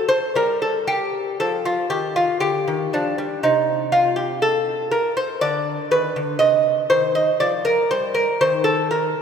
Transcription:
0.08 C5
0.35 G3 A#4
0.62 A4
0.87 G4
1.40 F3 A4
1.65 F4
1.90 D#3 G4
2.16 F4
2.40 D3 G4
2.68 D#3
2.93 F3 D4
3.18 G3
3.43 C3 D#4
3.92 F4
4.16 G4
4.42 A4
4.91 A#4
5.17 C5
5.41 D3 D5
5.91 D#3 B4
6.16 D3
6.39 C3 D#5
6.90 D#3 C5
7.15 D#5
7.40 F3 D5
7.65 A#4
7.91 G3 C5
8.14 A#4
8.41 D#3 C5
8.64 A4
8.91 A#4

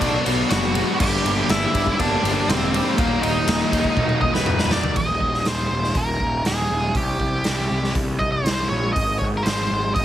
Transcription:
Already playing: D4 D5
0.00 B1 F#3 B3 D4 F#4, kick, ride
0.25 B1 B2 F#3 B3 D4 F#4, ride
0.49 F#1 F#3 B3 D4 F#4 F#5, snare, ride
0.74 B3 D4 F#4, ride
0.99 G1 G2 D3 G3 A#3 D4 G4 G5, kick, crash
1.24 G1 G3 A#3 D4 G4, ride
1.49 G1 G2 D3 G3 A#3 D4 E4 G4 E5, snare, ride
1.74 G1 G3 A#3 D4 G4, kick, ride
1.87 kick
1.99 G1 G3 A#3 D4 G4 D5, kick, ride
2.23 G1 G2 D3 G3 A#3 D4 G4, ride
2.48 E1 G3 A#3 C4 D4 G4 C5, snare, ride
2.72 G3 A#3 D4 G4, ride
2.96 D#1 D#2 A#2 D#3 F#3 A#3 D#4 A#4, kick, ride
3.22 D#1 D#3 F#3 A#3 D#4 D#5, ride
3.47 D#1 D#2 A#2 D#3 F#3 A#3 D#4, snare, ride
3.71 D#1 D#3 F#3 A#3 D#4, kick, ride
3.84 kick
3.95 D#1 D#3 F#3 A#3 D#4, kick, high tom
4.09 high tom
4.21 D#1 D#2 A#2 D#3 F#3 A#3 D#4 D#5, kick
4.34 B4, snare
4.45 D#1 D#3 F#3 A#3 D#4, mid tom
4.59 snare
4.70 D#3 F#3 A#3 D#4 D5, snare
4.83 floor tom
4.96 D#1 D#5, kick, crash
5.20 D#1, kick
5.34 snare
5.45 D#1 C5, snare, open hi-hat
5.71 D#1
5.84 snare
5.95 D#1 A#4, kick, open hi-hat
6.20 D#1, kick
6.44 D#1 G#4, snare, open hi-hat
6.70 D#1
6.95 C2 G4, kick, open hi-hat
7.20 C2, kick
7.44 C2, snare, open hi-hat
7.71 C2
7.84 snare
7.95 C2, kick, open hi-hat
8.19 C2 D#5, kick
8.32 C5
8.44 C2, snare, open hi-hat
8.69 A#1 C#5
8.93 G#1 D#5, kick, open hi-hat
9.19 G#1 C#5, kick
9.37 A#4
9.43 G#1 C5, snare, open hi-hat
9.71 G#1
9.94 G#1 D#5, kick, open hi-hat

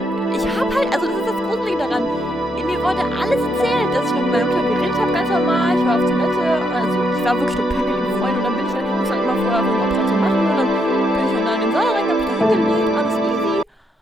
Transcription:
Already playing: G3 C4 E4 A4 B4 D5 B5
0.43 A3
1.41 D2
1.62 B4
1.67 F#3
1.82 D4
1.90 B3 D4
3.31 B4
3.60 F#5
4.34 B4
7.50 G3
7.63 A4
7.86 C4
8.06 E4
12.41 A3

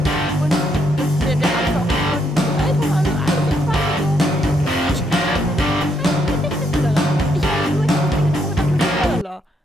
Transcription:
0.05 G1 G2 D3 G3, kick, open hi-hat
0.29 G1 G2 D3, open hi-hat
0.51 G1 G2 D3, snare, open hi-hat
0.74 G1 G2 D3, kick, open hi-hat
0.97 G1 G2 D3, open hi-hat
1.21 G1 G2 D3, kick, open hi-hat
1.43 A#1 A#2 F3 A#3, snare, open hi-hat
1.67 A#2 F3, kick, open hi-hat
1.89 G1 G2 D3 G3, kick, open hi-hat
2.13 G2 D3, open hi-hat
2.37 G1 G2 D3, snare, open hi-hat
2.59 G2 D3, kick, open hi-hat
2.82 G1 G2 D3, open hi-hat
3.05 G2 D3, kick, open hi-hat
3.28 G1 G2 D3, snare, open hi-hat
3.51 F1 G2 D3, kick, open hi-hat
3.73 G1 G2 D3 G3, kick, open hi-hat
3.97 G1 G2 D3, open hi-hat
4.20 G1 G2 D3, snare, open hi-hat
4.43 E1 G2 D3, kick, open hi-hat
4.66 F1 F2 C3 F3, open hi-hat
4.89 B1 F2 C3, kick, open hi-hat
5.11 A#1 A#2 F3 A#3, snare, open hi-hat
5.35 A#2 F3, kick, open hi-hat
5.58 G1 G2 D3 G3, kick, open hi-hat
5.81 G2 D3, open hi-hat
6.05 G1 G2 D3, snare, open hi-hat
6.28 G2 D3, kick, open hi-hat
6.51 G1 G2 D3, open hi-hat
6.73 G2 D3, kick, open hi-hat
6.97 G1 G2 D3, snare, open hi-hat
7.19 F1 G2 D3, kick, open hi-hat
7.43 G1 G2 D3 G3, kick, open hi-hat
7.66 G1 G2 D3, open hi-hat
7.88 G1 G2 D3, snare, open hi-hat
8.12 G1 G2 D3, kick, open hi-hat
8.34 G1 G2 D3, open hi-hat
8.57 B1 G2 D3, kick, open hi-hat
8.79 A#1 A#2 F3 A#3, snare, open hi-hat
9.03 A#2 F3, kick, open hi-hat

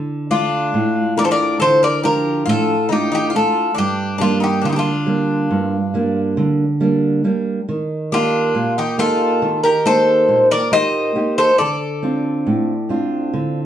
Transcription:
Already playing: D3
0.30 A3 D4 F4
0.74 A2
1.17 A3 D4 F4 A#4 D5
1.24 A4 C5
1.31 A#4 D5
1.60 D3 A4 C5
1.83 A#4 D5
2.04 F3 D4 F4 G4 A#4
2.46 A2 F4 A4
2.89 A3 D4 D#4 F4 G4
3.12 D#4 G4
3.30 F4
3.34 A3 D4 F4 A4
3.75 G2 D4 G4
4.18 G3 A#3 D4 F4
4.40 D#4 G4
4.62 D3 D4 F4
4.69 D#4 G4
4.76 D4 F4
5.06 G3 A#3 D4
5.51 G2
5.94 G3 A#3 D4
6.37 D3
6.80 G3 A#3 D4
7.24 G3 A#3 D4
7.69 D#3
8.12 A#3 D4 F4 G4
8.55 A#2
8.78 D#4 G4
8.98 A#3 D#4 F4 G4 A4
9.42 D#3
9.64 G4 A#4
9.85 A#3 D#4 G4 A4 C5
10.29 A#2
10.51 A#4 D5
10.72 A#3 D#4 G4 C5 D#5
11.15 A#3 D#4 G4
11.38 A4 C5
11.58 D3 A4 D5
12.03 C4 D4 F4
12.47 A2
12.89 C4 D4 F4
13.33 D3

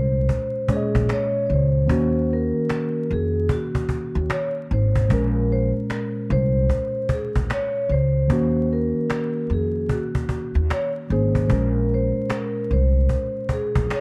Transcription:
Already playing: C2 A#2 G#3 C#4 C5
0.14 cajon slap
0.29 cajon bass
0.68 A#2 G#3 C#4 C#5, cajon bass
0.72 G#4
0.77 D#5
0.95 A#1, cajon bass
1.09 C#5, cajon slap
1.46 C#2 C#5
1.53 C5
1.86 D#2 D#3 A#3 C#4, cajon bass
1.92 F#4
2.31 A#4, cajon slap
2.69 cajon slap
3.10 F2 G#4, cajon slap
3.33 cajon slap
3.49 F#4, cajon bass
3.75 cajon bass
3.89 cajon bass
4.15 D#2
4.30 C#5, cajon slap
4.71 G#1 C5
4.95 cajon bass
5.08 A#1 A#2 G#3 C#4, cajon bass
5.13 A#4
5.51 C5, cajon slap
5.90 A#4, cajon slap
6.30 C2 C5, cajon slap
6.54 cajon slap
6.69 cajon bass
7.09 cajon bass
7.13 G#4
7.35 A#1, cajon bass
7.50 C#5, cajon slap
7.89 C#2 C5
8.28 D#2 D#3 A#3 C#4, cajon bass
8.33 F#4
8.71 A#4, cajon slap
8.97 cajon slap
9.10 cajon slap
9.50 F2 G#4, cajon slap
9.74 cajon slap
9.89 F#4, cajon bass
10.15 cajon bass
10.29 cajon bass
10.54 D#2, cajon slap
10.70 C#5, cajon slap
11.09 G#1 D#3 A#3 C#4 G#4 C5, cajon slap
11.35 cajon bass
11.47 A#1 A#2 G#3 C5, cajon bass
11.52 C#4 A#4
11.91 C5, cajon slap
12.30 A#4, cajon slap
12.71 C2 C5, cajon slap
12.94 cajon slap
13.09 cajon bass
13.49 cajon bass
13.53 G#4
13.75 A#1, cajon bass
13.90 C#5, cajon slap

